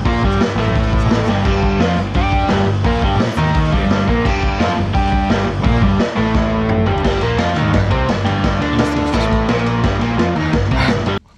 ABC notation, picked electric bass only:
X:1
M:4/4
L:1/8
Q:1/4=172
K:Gm
V:1 name="Picked electric bass" clef=bass
B,,, G,,, z A,,,4 G,,, | G,,,2 F,, G,,, G,,2 G,,, G,,, | B,,, G,,, z E,,2 G,,,2 B,,, | G,,,2 F,, G,,, G,,2 G,,, G,,, |
B,,, G,,, z A,,,4 G,,, | G,,, B,,, F,, E,, G,,, C,, G,,, G,,,- | G,,, D,,3 A,,,2 B,,,2 | G,,, B,,, F,, E,, G,,, C,, G,,, G,,, |]